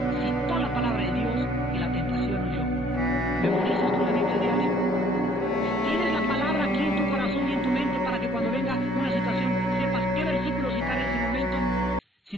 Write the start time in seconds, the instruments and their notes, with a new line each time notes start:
Already playing: synth drone B1 B2, cello D3, ambient pad B3 D4 C#5, synth texture F#5
2.93 cello E3
3.41 synth drone B1 B2, cello F#3, synth texture C#5, tam-tam
5.40 cello A3
6.39 cello G3
7.37 cello F#3
8.35 cello F#3
10.81 cello E3
11.32 cello F#3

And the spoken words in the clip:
citó la palabra de Dios y la tentación huyó. ¿Memorizas tú la Biblia a diario? ¿Tienes la palabra aquí en tu corazón y en tu mente para que cuando venga una situación sepas qué versículo citar en ese momento? Si